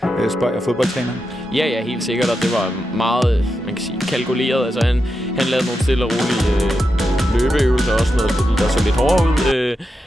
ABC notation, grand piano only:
X:1
M:4/4
L:1/8
Q:"Swing 16ths" 1/4=151
K:F#m
V:1 name="Grand piano"
[F,CEGAB]8- | [F,CEGAB]8- | [F,CEGAB]8- | [F,CEGAB]6- [F,CEGAB] [F,CEGAB] |
[F,CEAB]8- | [F,CEAB]8 |]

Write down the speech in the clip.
øh, spørger jeg fodboldtræneren. Ja, ja, helt sikkert, og det var meget, man kan sige, kalkuleret. Altså han, han lavede nogle stille og rolige øh, løbeøvelser, også noget, der så lidt hårdere ud. Øh,